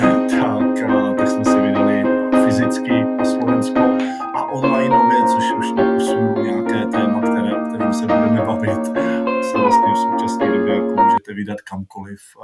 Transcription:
0.02 C4 D#4 G#4 D#5
0.31 C4 D#4 G#4 F5
0.60 C4 D#4 G#4 D#5
0.88 C4 D#4 G#4 C5
1.17 C4 D#4 G#4 D#5
1.46 C4 D#4 G#4 D#5
1.74 C4 D#4 G#4 D#5
2.03 C4 D#4 G#4 C5
2.32 C4 D#4 G#4 D#5
2.61 C4 D#4 G#4 D#5
2.89 C4 D#4 G#4 D#5
3.18 C4 D#4 G#4 D#5
3.47 C4 D#4 G#4 D#5
3.75 C4 D#4 G#4 D#5
3.91 F5
4.05 G5
4.20 G5 G#5 D#6
4.34 D#5 A#5 C6
4.48 C5 G#5
4.62 A#3 C#4 F4 C5 C#5
4.91 A#3 C#4 F4 A#4 C#5
5.20 A#3 C#4 F4 C5
5.49 A#3 C#4 F4 G#4
5.77 A#3 C#4 F4 G4 C#5
6.07 A#3 C#4 F4 G4 C#5
6.36 A#3 C#4 F4 C#5
6.65 A#3 C#4 F4 A#4
6.93 A#3 D#4 G4 D#5
7.21 A#3 D#4 G4 A#4
7.50 A#3 D#4 G4 D#5
7.79 A#3 D#4 G4 D#5
8.08 A#3 D#4 G4 D#5
8.37 A#3 D#4 G4 C#5
8.67 A#3 D#4 G4 C#5
8.95 A#3 C#4 F4 C#5
9.27 C5
9.53 A#3 C#4 F4 G#4 A#4
9.81 A#3 C#4 F4 C#5
10.11 A#3 C#4 F4 G4
10.40 A#3 C#4 F4 G#4 C#5
10.68 A#3 C#4 F4 C#5
10.97 A#3 C#4 F4 A#4 C#5

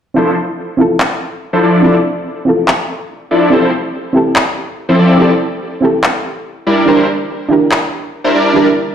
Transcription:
0.14 F3 C4 D4 E4 F4 A4 C5
0.77 C4 E4 F4 A4
1.00 clap
1.53 F3 D4 E4 A4 C5
1.63 F3 D4 E4 A4 D5
1.82 F3 C4 D4 E4 F4 A4 D5
1.86 A4
2.45 C4 E4 F4 A4
2.68 clap
3.31 F3 D4 E4 A4 D5
3.50 F3 C4 E4 G4 A4 C5
3.54 A4
4.13 C4 E4 G4 A4
4.36 clap
4.89 F3 C4 E4 A4 C5
4.99 F3 C4 E4 A4 D5
5.18 F3 C4 E4 G4 A4 D5
5.22 A4
5.81 C4 E4 G4 A4
6.04 clap
6.67 G3 D4 E4 A#4 D5
6.86 G3 D4 E4 G4 A#4 C5
6.90 A#4
7.49 D4 E4 G4 A#4
7.71 clap
8.24 G3 D4 E4 A#4 C5
8.34 G3 D4 E4 A#4 D5
8.53 G3 D4 E4 G4 A#4 D5
8.57 A#4

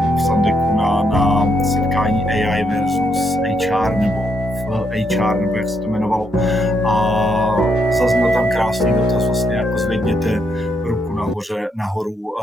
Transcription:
Already playing: E2 G5
0.02 B2
0.24 B3
0.46 E4
0.68 B4
0.91 E4
1.12 F#1 F#2 F#5
1.37 C#3
1.59 B3
1.81 C#4
2.04 B4
2.26 C#4
2.48 F#2 F#5
2.71 C#3
2.94 A#3
3.16 C#4
3.38 C#5
3.60 A#4
3.81 B1 E5
4.68 D5
5.10 F#3 D4 B4
6.33 A#1 F#3 F#4 C#5
7.57 B1 F#3 F#4 D5 E5
8.80 B1 B3 F#4 A4 D#5
9.62 C5
10.02 E2 B3 D4 G4 B4
10.86 A4
11.07 G4
11.26 F#2 B3 D4 F#4

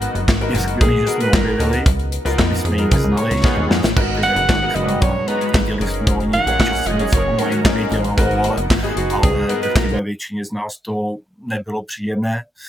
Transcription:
Already playing: D#3 F#3 G#3 B3 D#4 F#4 A#4
0.02 closed hi-hat
0.15 F#1, closed hi-hat
0.28 G#1, kick, snare, clap
0.41 B3 D#4 F#4 A#4, closed hi-hat
0.54 F#1 F#4, closed hi-hat
0.68 closed hi-hat
0.80 B1 G#4, kick, closed hi-hat
1.07 B3 D#4 F#4 A#4, closed hi-hat
1.20 B4, closed hi-hat
1.33 G#1 A#4, kick, snare, clap
1.59 D2 B3 D#4 F#4 A#4, closed hi-hat
1.73 closed hi-hat
1.86 C#2 C#3 F3 D#4 A#4, kick, closed hi-hat
1.99 closed hi-hat
2.12 closed hi-hat
2.25 C#2 B3 D#4 F4 A#4, closed hi-hat
2.39 F2, kick, snare, clap
2.65 F2 G#4, closed hi-hat
2.78 B3 D#4 F4 A#4, closed hi-hat
2.91 C#3, kick, closed hi-hat
3.04 C#2
3.17 C#5, closed hi-hat
3.31 C#2, closed hi-hat
3.44 B3 D#4 F4 G#4, kick, snare
3.57 D#2
3.70 F2, snare
3.83 A1, snare
3.96 G#1 D#3 F#3 G#3 B3 D#4 F#4 A#4, kick, crash
4.22 C#4 A#4 C#5 F#5, closed hi-hat
4.36 F#1 G#3 F#4 B4, closed hi-hat
4.48 G#1 D#3 B3 G#4, kick, snare, clap
4.62 B3 D#4 F#4 A#4
4.75 F#1 G#3 F#4 B4 D#5, closed hi-hat
4.89 closed hi-hat
5.01 B1 C#4 A#4 C#5, kick, closed hi-hat
5.28 G#3 B3 D#4 F#4 B4 A#5, closed hi-hat
5.41 closed hi-hat
5.54 G#1, kick, snare, clap
5.81 F#1 A#3 C#4 D#4 G#4 A#4, closed hi-hat
5.94 closed hi-hat
6.07 F#1, kick, closed hi-hat
6.20 closed hi-hat
6.33 F#3 D#4 A#4 F#5, closed hi-hat
6.46 A#1 G#3 C#4 D#4 F4 G#4 A#4, closed hi-hat
6.60 A#1 D#3 C#4 F#4, kick, snare, clap
6.73 closed hi-hat
6.86 F#1 G#3 F4 G#4 D#5, closed hi-hat
6.99 C#4 D#4 G#4 C#5, closed hi-hat
7.12 F#1 F#3 D#4 A#4 C#5, kick, closed hi-hat
7.39 D#3 C#4 F#4 A#4, closed hi-hat
7.52 closed hi-hat
7.64 C#4 D#4 G#4 A#4, kick, snare, clap
7.91 A1, closed hi-hat
8.04 closed hi-hat
8.17 G#1 D#3 G#3 B3 D#4 F#4 A#4, kick, closed hi-hat
8.31 closed hi-hat
8.44 closed hi-hat
8.57 F#1, closed hi-hat
8.70 G#1, kick, snare, clap
8.83 B3 D#4 F#4 G#4, closed hi-hat
8.97 F#1 F#4, closed hi-hat
9.10 closed hi-hat
9.23 C#2 G#4, kick, closed hi-hat
9.48 B3 D#4 F#4 A#4, closed hi-hat
9.63 B4, closed hi-hat
9.76 B1 A#4, kick, snare, clap
9.89 closed hi-hat

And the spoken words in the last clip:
je skvělý, že jsme objevili, my jsme ji neznali, nebo respektive tak uh, věděli jsme o ní, občas se něco online dělalo, ale, ale drtivé většině z nás to nebylo příjemné.